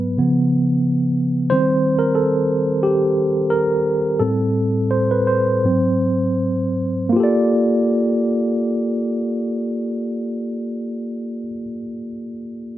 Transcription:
0.00 0.19 G#2 medium
0.00 0.20 F#3 medium
0.00 0.19 B3 medium
0.00 0.20 B4 medium
0.18 0.63 C#3 medium
0.18 0.64 F3 medium
0.18 0.63 B3 medium
1.50 1.96 D#3 medium
1.50 1.96 G3 medium
1.50 1.97 C4 medium
1.50 2.03 C5 loud
1.99 2.14 A#4 loud
2.15 2.85 A4 loud
2.83 3.48 G4 loud
3.50 4.22 A#4 loud
4.20 4.69 A2 medium
4.20 4.69 G3 medium
4.20 4.69 C4 medium
4.20 4.93 A4 loud
4.91 5.11 C5 loud
5.11 5.19 B4 medium
5.27 6.72 C5 medium
5.64 7.12 G#2 medium
5.64 7.12 F#3 medium
5.64 7.12 C4 medium
7.09 11.42 A#3 medium
7.09 11.45 F4 medium
7.16 11.49 G4 medium
7.16 11.53 A4 medium
7.24 11.56 D5 loud

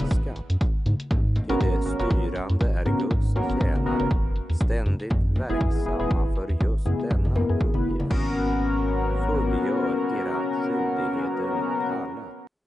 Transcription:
0.11 0.41 G#1 medium
0.11 kick loud
0.11 closed hi-hat medium
0.36 closed hi-hat soft
0.50 0.56 F#2 medium
0.50 closed hi-hat soft
0.61 kick medium
0.61 closed hi-hat medium
0.86 0.94 G#2 medium
0.86 closed hi-hat soft
0.86 high conga medium
1.00 closed hi-hat soft
1.11 1.41 G#2 medium
1.11 kick loud
1.11 closed hi-hat medium
1.11 low conga medium
1.36 closed hi-hat soft
1.36 low conga medium
1.49 1.56 G#1 medium
1.49 1.83 B3 medium
1.49 1.83 C#4 medium
1.49 1.83 F#4 medium
1.49 1.83 A#4 loud
1.49 closed hi-hat soft
1.61 1.69 G#2 medium
1.61 kick loud
1.61 closed hi-hat medium
1.85 1.94 G#1 medium
1.85 1.97 B3 medium
1.85 1.97 C#4 medium
1.85 1.98 F#4 medium
1.85 1.98 A#4 medium
1.99 2.06 F#1 loud
1.99 2.20 B3 loud
1.99 2.20 C#4 medium
1.99 2.20 F#4 medium
1.99 2.20 A#4 loud
1.99 closed hi-hat soft
2.11 2.41 G#1 medium
2.11 kick loud
2.11 closed hi-hat medium
2.36 closed hi-hat soft
2.50 2.56 F#2 medium
2.50 closed hi-hat soft
2.61 kick medium
2.61 closed hi-hat medium
2.85 2.94 G#2 medium
2.85 3.00 B3 medium
2.85 3.00 C#4 medium
2.85 3.00 F#4 medium
2.85 3.00 A#4 medium
2.85 closed hi-hat soft
2.85 high conga medium
3.00 closed hi-hat soft
3.11 3.41 G#2 medium
3.11 kick loud
3.11 closed hi-hat medium
3.36 3.83 B3 medium
3.36 3.83 C#4 medium
3.36 3.83 F#4 medium
3.36 3.83 A#4 loud
3.36 closed hi-hat soft
3.36 low conga medium
3.50 3.56 G#1 medium
3.50 closed hi-hat soft
3.61 3.69 G#2 medium
3.61 kick loud
3.61 closed hi-hat medium
3.76 high conga medium
3.86 3.94 G#1 medium
3.86 4.07 B3 medium
3.86 4.07 C#4 medium
3.86 4.07 F#4 medium
3.86 4.07 A#4 loud
3.99 4.06 F#1 medium
3.99 closed hi-hat soft
3.99 high conga medium
4.11 4.41 F#1 loud
4.11 kick loud
4.11 closed hi-hat medium
4.36 closed hi-hat soft
4.50 4.56 E2 medium
4.50 closed hi-hat soft
4.61 kick medium
4.61 closed hi-hat medium
4.86 4.94 F#2 medium
4.86 closed hi-hat soft
4.86 high conga medium
5.00 closed hi-hat medium
5.10 5.41 F#2 medium
5.10 kick loud
5.10 closed hi-hat medium
5.10 low conga medium
5.36 closed hi-hat soft
5.36 low conga medium
5.49 5.56 F#1 medium
5.49 5.83 B3 medium
5.49 5.83 E4 medium
5.49 5.83 G#4 medium
5.49 closed hi-hat soft
5.61 5.69 F#2 medium
5.61 kick loud
5.61 closed hi-hat medium
5.85 5.94 F#1 medium
5.85 5.97 B3 medium
5.85 5.97 E4 medium
5.85 5.98 G#4 medium
5.99 6.06 E1 medium
5.99 6.20 B3 medium
5.99 6.20 E4 medium
5.99 6.20 G#4 loud
5.99 closed hi-hat soft
6.11 6.41 F#1 medium
6.11 kick loud
6.11 closed hi-hat medium
6.36 closed hi-hat soft
6.50 6.56 E2 medium
6.50 closed hi-hat soft
6.61 kick medium
6.61 closed hi-hat medium
6.85 6.94 F#2 medium
6.85 7.00 B3 medium
6.85 7.00 E4 medium
6.85 7.00 G#4 medium
6.85 closed hi-hat soft
6.85 high conga medium
6.99 closed hi-hat medium
7.11 7.35 F#2 medium
7.11 kick loud
7.11 closed hi-hat medium
7.25 high conga medium
7.35 7.44 F#2 medium
7.35 7.47 B3 medium
7.35 7.47 E4 medium
7.35 7.48 A#4 medium
7.35 closed hi-hat soft
7.35 low conga medium
7.49 7.56 F#2 loud
7.49 7.70 B3 medium
7.49 7.70 E4 medium
7.49 7.70 G#4 medium
7.49 closed hi-hat soft
7.61 kick loud
7.61 closed hi-hat medium
7.74 8.04 F#1 medium
7.74 7.86 B3 loud
7.74 7.86 E4 medium
7.74 7.86 B4 loud
7.74 high conga medium
7.99 closed hi-hat soft
7.99 high conga medium
8.10 9.57 G#1 medium
8.10 11.91 B3 medium
8.10 11.92 C#4 medium
8.10 11.92 F#4 medium
8.10 11.93 A#4 medium
8.10 kick loud
8.10 crash medium

